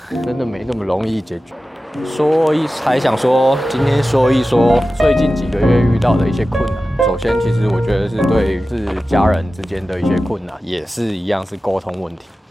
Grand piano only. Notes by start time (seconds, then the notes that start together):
0.10 F2 D#3 A#3
0.15 F4
1.94 C#3 A#3
2.02 F#4
2.86 C#3 F#3 F4
3.33 C5
3.64 A#4
3.78 A#4
4.24 C#5
4.55 C#3 F3 G#3 C4
4.69 F5
5.00 D#5
5.15 C#3 F3 G#3 C4
5.61 C#3 F3 G#3 C4 C#5
6.07 C#3 F3 G#3 C4
6.54 C#5
6.99 C5
7.29 A#4
7.73 A#4
8.18 C#3 F3 G#3 C4 C#5
8.35 A#4
9.11 C#3 F3 G#3 C4
10.02 C#3 F3 G#3 C4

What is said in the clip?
真的没那么容易解决。说一，还想说今天说一说最近几个月遇到的一些困难。首先，其实我觉得是对于是家人之间的一些困难，也是一样是沟通问题。